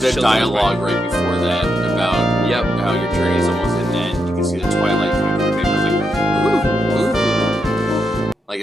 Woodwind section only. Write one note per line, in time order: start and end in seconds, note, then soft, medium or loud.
0.00 0.33 F4 medium
0.62 0.73 F4 medium
0.87 1.10 A#4 loud
1.12 1.47 C5 medium
1.49 1.61 D5 medium
1.62 1.97 A#4 loud
2.00 2.12 D#5 loud
2.12 2.50 D5 medium
2.50 2.61 C5 medium
2.63 2.74 A#4 medium
2.88 4.34 G4 loud
4.63 5.34 C5 loud
5.39 5.62 C5 medium
5.63 5.98 C5 loud
6.01 6.13 D#5 loud
6.14 6.60 F5 loud
6.64 7.10 C5 loud
7.13 7.60 A#4 medium
7.64 8.32 A4 loud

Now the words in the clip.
chills down my dialogue right before that about yep. how your journey is almost at an end. You can see the twilight coming through the. Ba- I was like, ooh, ooh, like